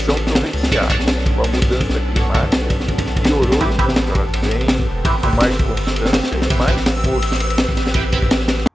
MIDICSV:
0, 0, Header, 1, 6, 480
1, 0, Start_track
1, 0, Tempo, 361446
1, 952, Time_signature, 4, 2, 24, 8
1, 11519, End_track
2, 0, Start_track
2, 0, Title_t, "Synth texture"
2, 0, Program_c, 0, 99
2, 4794, Note_on_c, 0, 88, 85
2, 11519, Note_off_c, 0, 88, 0
2, 11519, End_track
3, 0, Start_track
3, 0, Title_t, "Synth stab"
3, 0, Program_c, 1, 62
3, 954, Note_on_c, 1, 62, 88
3, 954, Note_on_c, 1, 66, 82
3, 954, Note_on_c, 1, 69, 81
3, 954, Note_on_c, 1, 73, 93
3, 1075, Note_off_c, 1, 62, 0
3, 1075, Note_off_c, 1, 66, 0
3, 1075, Note_off_c, 1, 69, 0
3, 1075, Note_off_c, 1, 73, 0
3, 1192, Note_on_c, 1, 62, 96
3, 1192, Note_on_c, 1, 66, 88
3, 1192, Note_on_c, 1, 69, 85
3, 1192, Note_on_c, 1, 73, 103
3, 1268, Note_off_c, 1, 62, 0
3, 1268, Note_off_c, 1, 66, 0
3, 1268, Note_off_c, 1, 69, 0
3, 1268, Note_off_c, 1, 73, 0
3, 2872, Note_on_c, 1, 66, 81
3, 2873, Note_on_c, 1, 62, 88
3, 2873, Note_on_c, 1, 69, 81
3, 2873, Note_on_c, 1, 73, 94
3, 2994, Note_off_c, 1, 66, 0
3, 2994, Note_off_c, 1, 69, 0
3, 2995, Note_off_c, 1, 62, 0
3, 2995, Note_off_c, 1, 73, 0
3, 3112, Note_on_c, 1, 62, 98
3, 3112, Note_on_c, 1, 66, 89
3, 3112, Note_on_c, 1, 69, 87
3, 3112, Note_on_c, 1, 73, 107
3, 3188, Note_off_c, 1, 62, 0
3, 3188, Note_off_c, 1, 66, 0
3, 3188, Note_off_c, 1, 69, 0
3, 3188, Note_off_c, 1, 73, 0
3, 4791, Note_on_c, 1, 67, 77
3, 4792, Note_on_c, 1, 60, 89
3, 4792, Note_on_c, 1, 64, 80
3, 4792, Note_on_c, 1, 71, 93
3, 4913, Note_off_c, 1, 67, 0
3, 4914, Note_off_c, 1, 60, 0
3, 4914, Note_off_c, 1, 64, 0
3, 4914, Note_off_c, 1, 71, 0
3, 5030, Note_on_c, 1, 67, 87
3, 5031, Note_on_c, 1, 64, 85
3, 5031, Note_on_c, 1, 71, 104
3, 5032, Note_on_c, 1, 60, 95
3, 5107, Note_off_c, 1, 64, 0
3, 5107, Note_off_c, 1, 67, 0
3, 5108, Note_off_c, 1, 60, 0
3, 5108, Note_off_c, 1, 71, 0
3, 6711, Note_on_c, 1, 60, 87
3, 6711, Note_on_c, 1, 64, 80
3, 6711, Note_on_c, 1, 67, 78
3, 6711, Note_on_c, 1, 71, 94
3, 6833, Note_off_c, 1, 60, 0
3, 6833, Note_off_c, 1, 64, 0
3, 6833, Note_off_c, 1, 67, 0
3, 6833, Note_off_c, 1, 71, 0
3, 6952, Note_on_c, 1, 60, 100
3, 6952, Note_on_c, 1, 64, 90
3, 6952, Note_on_c, 1, 71, 108
3, 6953, Note_on_c, 1, 67, 87
3, 7028, Note_off_c, 1, 60, 0
3, 7028, Note_off_c, 1, 64, 0
3, 7028, Note_off_c, 1, 67, 0
3, 7028, Note_off_c, 1, 71, 0
3, 8634, Note_on_c, 1, 60, 84
3, 8634, Note_on_c, 1, 64, 79
3, 8634, Note_on_c, 1, 67, 78
3, 8634, Note_on_c, 1, 71, 94
3, 8755, Note_off_c, 1, 60, 0
3, 8755, Note_off_c, 1, 64, 0
3, 8755, Note_off_c, 1, 67, 0
3, 8755, Note_off_c, 1, 71, 0
3, 8874, Note_on_c, 1, 60, 96
3, 8874, Note_on_c, 1, 64, 90
3, 8874, Note_on_c, 1, 67, 85
3, 8874, Note_on_c, 1, 71, 106
3, 8949, Note_off_c, 1, 60, 0
3, 8949, Note_off_c, 1, 64, 0
3, 8949, Note_off_c, 1, 67, 0
3, 8949, Note_off_c, 1, 71, 0
3, 10552, Note_on_c, 1, 60, 86
3, 10552, Note_on_c, 1, 64, 82
3, 10552, Note_on_c, 1, 67, 78
3, 10552, Note_on_c, 1, 71, 95
3, 10674, Note_off_c, 1, 60, 0
3, 10674, Note_off_c, 1, 64, 0
3, 10674, Note_off_c, 1, 67, 0
3, 10674, Note_off_c, 1, 71, 0
3, 10794, Note_on_c, 1, 60, 94
3, 10794, Note_on_c, 1, 64, 88
3, 10794, Note_on_c, 1, 67, 87
3, 10794, Note_on_c, 1, 71, 105
3, 10869, Note_off_c, 1, 60, 0
3, 10869, Note_off_c, 1, 64, 0
3, 10869, Note_off_c, 1, 67, 0
3, 10869, Note_off_c, 1, 71, 0
3, 11519, End_track
4, 0, Start_track
4, 0, Title_t, "String machine"
4, 0, Program_c, 2, 50
4, 0, Note_on_c, 2, 59, 80
4, 0, Note_on_c, 2, 61, 75
4, 0, Note_on_c, 2, 62, 76
4, 0, Note_on_c, 2, 69, 88
4, 4738, Note_off_c, 2, 62, 0
4, 4739, Note_off_c, 2, 61, 0
4, 4790, Note_on_c, 2, 60, 73
4, 4790, Note_on_c, 2, 67, 74
4, 8578, Note_off_c, 2, 69, 0
4, 8634, Note_on_c, 2, 71, 87
4, 11519, Note_off_c, 2, 59, 0
4, 11519, Note_off_c, 2, 60, 0
4, 11519, Note_off_c, 2, 67, 0
4, 11519, Note_off_c, 2, 71, 0
4, 11519, End_track
5, 0, Start_track
5, 0, Title_t, "Sub bass"
5, 0, Program_c, 3, 38
5, 0, Note_on_c, 3, 33, 81
5, 576, Note_off_c, 3, 33, 0
5, 713, Note_on_c, 3, 37, 93
5, 930, Note_off_c, 3, 37, 0
5, 951, Note_on_c, 3, 35, 98
5, 1298, Note_off_c, 3, 35, 0
5, 1321, Note_on_c, 3, 35, 99
5, 2500, Note_off_c, 3, 35, 0
5, 2518, Note_on_c, 3, 35, 88
5, 4429, Note_off_c, 3, 35, 0
5, 4437, Note_on_c, 3, 33, 101
5, 4533, Note_off_c, 3, 33, 0
5, 4541, Note_on_c, 3, 35, 103
5, 4764, Note_off_c, 3, 35, 0
5, 4795, Note_on_c, 3, 33, 103
5, 6472, Note_on_c, 3, 28, 103
5, 6492, Note_off_c, 3, 33, 0
5, 6689, Note_off_c, 3, 28, 0
5, 6704, Note_on_c, 3, 33, 97
5, 6925, Note_off_c, 3, 33, 0
5, 6950, Note_on_c, 3, 31, 84
5, 8258, Note_off_c, 3, 31, 0
5, 8393, Note_on_c, 3, 35, 92
5, 8610, Note_off_c, 3, 35, 0
5, 8635, Note_on_c, 3, 33, 97
5, 8980, Note_off_c, 3, 33, 0
5, 9001, Note_on_c, 3, 33, 102
5, 10180, Note_off_c, 3, 33, 0
5, 10207, Note_on_c, 3, 33, 89
5, 11519, Note_off_c, 3, 33, 0
5, 11519, End_track
6, 0, Start_track
6, 0, Title_t, "Drums"
6, 113, Note_on_c, 9, 38, 49
6, 225, Note_on_c, 9, 51, 69
6, 246, Note_off_c, 9, 38, 0
6, 356, Note_on_c, 9, 38, 45
6, 358, Note_off_c, 9, 51, 0
6, 469, Note_off_c, 9, 38, 0
6, 469, Note_on_c, 9, 38, 109
6, 476, Note_on_c, 9, 51, 85
6, 595, Note_off_c, 9, 38, 0
6, 595, Note_on_c, 9, 38, 54
6, 609, Note_off_c, 9, 51, 0
6, 706, Note_on_c, 9, 51, 71
6, 727, Note_off_c, 9, 38, 0
6, 839, Note_off_c, 9, 51, 0
6, 840, Note_on_c, 9, 38, 60
6, 952, Note_on_c, 9, 36, 105
6, 957, Note_on_c, 9, 51, 93
6, 973, Note_off_c, 9, 38, 0
6, 1084, Note_off_c, 9, 36, 0
6, 1086, Note_on_c, 9, 38, 47
6, 1090, Note_off_c, 9, 51, 0
6, 1191, Note_on_c, 9, 36, 97
6, 1191, Note_on_c, 9, 51, 72
6, 1219, Note_off_c, 9, 38, 0
6, 1324, Note_off_c, 9, 36, 0
6, 1324, Note_off_c, 9, 51, 0
6, 1324, Note_on_c, 9, 38, 42
6, 1429, Note_off_c, 9, 38, 0
6, 1429, Note_on_c, 9, 38, 116
6, 1429, Note_on_c, 9, 51, 83
6, 1562, Note_off_c, 9, 38, 0
6, 1562, Note_off_c, 9, 51, 0
6, 1574, Note_on_c, 9, 38, 39
6, 1672, Note_on_c, 9, 36, 94
6, 1674, Note_on_c, 9, 51, 74
6, 1706, Note_off_c, 9, 38, 0
6, 1805, Note_off_c, 9, 36, 0
6, 1807, Note_off_c, 9, 51, 0
6, 1911, Note_on_c, 9, 51, 96
6, 2033, Note_on_c, 9, 38, 44
6, 2044, Note_off_c, 9, 51, 0
6, 2150, Note_on_c, 9, 51, 84
6, 2154, Note_on_c, 9, 36, 105
6, 2166, Note_off_c, 9, 38, 0
6, 2272, Note_on_c, 9, 38, 39
6, 2282, Note_off_c, 9, 51, 0
6, 2287, Note_off_c, 9, 36, 0
6, 2396, Note_on_c, 9, 36, 88
6, 2398, Note_on_c, 9, 51, 68
6, 2405, Note_off_c, 9, 38, 0
6, 2517, Note_on_c, 9, 38, 42
6, 2529, Note_off_c, 9, 36, 0
6, 2531, Note_off_c, 9, 51, 0
6, 2650, Note_off_c, 9, 38, 0
6, 2868, Note_on_c, 9, 51, 88
6, 2869, Note_on_c, 9, 36, 105
6, 3001, Note_off_c, 9, 51, 0
6, 3002, Note_off_c, 9, 36, 0
6, 3113, Note_on_c, 9, 51, 67
6, 3115, Note_on_c, 9, 36, 100
6, 3227, Note_off_c, 9, 36, 0
6, 3227, Note_on_c, 9, 36, 103
6, 3246, Note_off_c, 9, 51, 0
6, 3344, Note_on_c, 9, 51, 83
6, 3354, Note_on_c, 9, 38, 112
6, 3360, Note_off_c, 9, 36, 0
6, 3477, Note_off_c, 9, 51, 0
6, 3480, Note_off_c, 9, 38, 0
6, 3480, Note_on_c, 9, 38, 44
6, 3585, Note_on_c, 9, 51, 82
6, 3590, Note_on_c, 9, 36, 94
6, 3613, Note_off_c, 9, 38, 0
6, 3717, Note_off_c, 9, 51, 0
6, 3721, Note_on_c, 9, 38, 39
6, 3723, Note_off_c, 9, 36, 0
6, 3829, Note_on_c, 9, 51, 59
6, 3830, Note_on_c, 9, 36, 85
6, 3854, Note_off_c, 9, 38, 0
6, 3962, Note_off_c, 9, 36, 0
6, 3962, Note_off_c, 9, 51, 0
6, 3962, Note_on_c, 9, 36, 101
6, 3964, Note_on_c, 9, 51, 85
6, 4068, Note_on_c, 9, 38, 37
6, 4095, Note_off_c, 9, 36, 0
6, 4096, Note_off_c, 9, 51, 0
6, 4200, Note_off_c, 9, 38, 0
6, 4201, Note_on_c, 9, 36, 94
6, 4203, Note_on_c, 9, 51, 59
6, 4307, Note_off_c, 9, 51, 0
6, 4307, Note_on_c, 9, 51, 84
6, 4321, Note_on_c, 9, 38, 100
6, 4334, Note_off_c, 9, 36, 0
6, 4432, Note_off_c, 9, 38, 0
6, 4432, Note_on_c, 9, 38, 45
6, 4440, Note_off_c, 9, 51, 0
6, 4542, Note_on_c, 9, 36, 90
6, 4557, Note_on_c, 9, 51, 60
6, 4564, Note_off_c, 9, 38, 0
6, 4674, Note_on_c, 9, 38, 101
6, 4675, Note_off_c, 9, 36, 0
6, 4678, Note_off_c, 9, 51, 0
6, 4678, Note_on_c, 9, 51, 79
6, 4788, Note_off_c, 9, 51, 0
6, 4788, Note_on_c, 9, 51, 82
6, 4796, Note_on_c, 9, 36, 109
6, 4807, Note_off_c, 9, 38, 0
6, 4919, Note_on_c, 9, 38, 41
6, 4921, Note_off_c, 9, 51, 0
6, 4929, Note_off_c, 9, 36, 0
6, 5030, Note_on_c, 9, 36, 95
6, 5031, Note_on_c, 9, 51, 73
6, 5051, Note_off_c, 9, 38, 0
6, 5158, Note_on_c, 9, 38, 45
6, 5163, Note_off_c, 9, 36, 0
6, 5163, Note_off_c, 9, 51, 0
6, 5260, Note_on_c, 9, 51, 89
6, 5262, Note_off_c, 9, 38, 0
6, 5262, Note_on_c, 9, 38, 111
6, 5392, Note_off_c, 9, 38, 0
6, 5392, Note_on_c, 9, 38, 39
6, 5393, Note_off_c, 9, 51, 0
6, 5509, Note_on_c, 9, 51, 71
6, 5515, Note_on_c, 9, 36, 94
6, 5525, Note_off_c, 9, 38, 0
6, 5642, Note_off_c, 9, 51, 0
6, 5647, Note_off_c, 9, 36, 0
6, 5757, Note_on_c, 9, 51, 94
6, 5878, Note_on_c, 9, 38, 41
6, 5890, Note_off_c, 9, 51, 0
6, 5991, Note_on_c, 9, 51, 65
6, 6011, Note_off_c, 9, 38, 0
6, 6119, Note_off_c, 9, 51, 0
6, 6119, Note_on_c, 9, 51, 45
6, 6219, Note_on_c, 9, 38, 116
6, 6229, Note_off_c, 9, 51, 0
6, 6229, Note_on_c, 9, 51, 86
6, 6352, Note_off_c, 9, 38, 0
6, 6362, Note_off_c, 9, 51, 0
6, 6365, Note_on_c, 9, 36, 88
6, 6498, Note_off_c, 9, 36, 0
6, 6704, Note_on_c, 9, 36, 117
6, 6705, Note_on_c, 9, 51, 90
6, 6837, Note_off_c, 9, 36, 0
6, 6838, Note_off_c, 9, 51, 0
6, 6946, Note_on_c, 9, 51, 76
6, 6950, Note_on_c, 9, 36, 94
6, 7077, Note_off_c, 9, 36, 0
6, 7077, Note_on_c, 9, 36, 103
6, 7079, Note_off_c, 9, 51, 0
6, 7177, Note_on_c, 9, 51, 99
6, 7194, Note_on_c, 9, 38, 108
6, 7210, Note_off_c, 9, 36, 0
6, 7309, Note_off_c, 9, 51, 0
6, 7313, Note_off_c, 9, 38, 0
6, 7313, Note_on_c, 9, 38, 50
6, 7425, Note_on_c, 9, 51, 66
6, 7430, Note_on_c, 9, 36, 105
6, 7446, Note_off_c, 9, 38, 0
6, 7558, Note_off_c, 9, 51, 0
6, 7562, Note_off_c, 9, 36, 0
6, 7663, Note_on_c, 9, 51, 90
6, 7795, Note_on_c, 9, 38, 46
6, 7796, Note_off_c, 9, 51, 0
6, 7917, Note_on_c, 9, 51, 74
6, 7927, Note_off_c, 9, 38, 0
6, 8041, Note_on_c, 9, 38, 50
6, 8050, Note_off_c, 9, 51, 0
6, 8141, Note_off_c, 9, 38, 0
6, 8141, Note_on_c, 9, 38, 126
6, 8151, Note_on_c, 9, 51, 98
6, 8274, Note_off_c, 9, 38, 0
6, 8279, Note_on_c, 9, 38, 63
6, 8284, Note_off_c, 9, 51, 0
6, 8397, Note_on_c, 9, 51, 64
6, 8412, Note_off_c, 9, 38, 0
6, 8521, Note_on_c, 9, 38, 57
6, 8530, Note_off_c, 9, 51, 0
6, 8635, Note_on_c, 9, 36, 111
6, 8635, Note_on_c, 9, 51, 99
6, 8654, Note_off_c, 9, 38, 0
6, 8766, Note_on_c, 9, 38, 45
6, 8768, Note_off_c, 9, 36, 0
6, 8768, Note_off_c, 9, 51, 0
6, 8868, Note_on_c, 9, 36, 95
6, 8868, Note_on_c, 9, 51, 70
6, 8899, Note_off_c, 9, 38, 0
6, 8988, Note_on_c, 9, 38, 42
6, 9000, Note_off_c, 9, 51, 0
6, 9001, Note_off_c, 9, 36, 0
6, 9110, Note_on_c, 9, 51, 94
6, 9114, Note_off_c, 9, 38, 0
6, 9114, Note_on_c, 9, 38, 116
6, 9243, Note_off_c, 9, 51, 0
6, 9247, Note_off_c, 9, 38, 0
6, 9249, Note_on_c, 9, 38, 36
6, 9347, Note_on_c, 9, 36, 97
6, 9350, Note_on_c, 9, 51, 71
6, 9382, Note_off_c, 9, 38, 0
6, 9480, Note_off_c, 9, 36, 0
6, 9483, Note_off_c, 9, 51, 0
6, 9593, Note_on_c, 9, 51, 93
6, 9718, Note_on_c, 9, 38, 44
6, 9725, Note_off_c, 9, 51, 0
6, 9830, Note_on_c, 9, 51, 77
6, 9850, Note_off_c, 9, 38, 0
6, 9963, Note_off_c, 9, 51, 0
6, 9963, Note_on_c, 9, 51, 48
6, 10066, Note_off_c, 9, 51, 0
6, 10066, Note_on_c, 9, 51, 96
6, 10068, Note_on_c, 9, 38, 116
6, 10199, Note_off_c, 9, 51, 0
6, 10201, Note_off_c, 9, 38, 0
6, 10208, Note_on_c, 9, 36, 102
6, 10315, Note_on_c, 9, 38, 50
6, 10319, Note_on_c, 9, 51, 71
6, 10340, Note_off_c, 9, 36, 0
6, 10445, Note_off_c, 9, 38, 0
6, 10445, Note_on_c, 9, 38, 54
6, 10452, Note_off_c, 9, 51, 0
6, 10544, Note_on_c, 9, 51, 86
6, 10555, Note_on_c, 9, 36, 110
6, 10578, Note_off_c, 9, 38, 0
6, 10677, Note_off_c, 9, 51, 0
6, 10688, Note_off_c, 9, 36, 0
6, 10788, Note_on_c, 9, 51, 66
6, 10793, Note_on_c, 9, 36, 98
6, 10921, Note_off_c, 9, 51, 0
6, 10922, Note_off_c, 9, 36, 0
6, 10922, Note_on_c, 9, 36, 103
6, 11033, Note_on_c, 9, 51, 100
6, 11038, Note_on_c, 9, 38, 127
6, 11055, Note_off_c, 9, 36, 0
6, 11161, Note_off_c, 9, 38, 0
6, 11161, Note_on_c, 9, 38, 49
6, 11166, Note_off_c, 9, 51, 0
6, 11261, Note_off_c, 9, 38, 0
6, 11261, Note_on_c, 9, 38, 93
6, 11266, Note_on_c, 9, 51, 77
6, 11392, Note_off_c, 9, 38, 0
6, 11392, Note_on_c, 9, 38, 36
6, 11399, Note_off_c, 9, 51, 0
6, 11519, Note_off_c, 9, 38, 0
6, 11519, End_track
0, 0, End_of_file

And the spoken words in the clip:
são torrenciais. Com a mudança climática, piorou e muito. Elas vêm com mais constância e mais força.